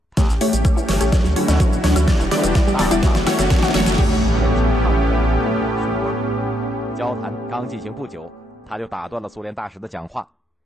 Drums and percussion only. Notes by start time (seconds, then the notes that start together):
0.17 kick, snare, closed hi-hat, high woodblock, shaker
0.30 shaker
0.41 open hi-hat
0.53 closed hi-hat, shaker
0.65 kick, closed hi-hat, high woodblock, shaker
0.78 shaker
0.89 snare, open hi-hat
1.01 closed hi-hat, shaker
1.12 kick, snare, closed hi-hat, high woodblock, shaker
1.25 shaker
1.36 open hi-hat, high conga
1.48 snare, closed hi-hat, low conga, high woodblock, shaker
1.60 kick, closed hi-hat, shaker
1.73 shaker
1.84 snare, open hi-hat
1.96 closed hi-hat, high woodblock, shaker
2.08 kick, snare, closed hi-hat, shaker
2.20 shaker
2.31 snare, open hi-hat
2.44 closed hi-hat, high woodblock, shaker
2.55 kick, snare, closed hi-hat, shaker
2.68 shaker
2.79 snare, open hi-hat, high woodblock
2.91 closed hi-hat, high conga, shaker
3.03 kick, snare, closed hi-hat, shaker
3.15 snare, high conga, shaker
3.27 snare, open hi-hat, high conga, low conga, high woodblock
3.39 snare, closed hi-hat, shaker
3.50 kick, snare, closed hi-hat, shaker
3.56 snare
3.63 snare, shaker
3.68 snare
3.74 snare, open hi-hat, high conga, high woodblock
3.80 snare
3.86 snare, closed hi-hat, shaker
3.92 snare
3.98 kick, crash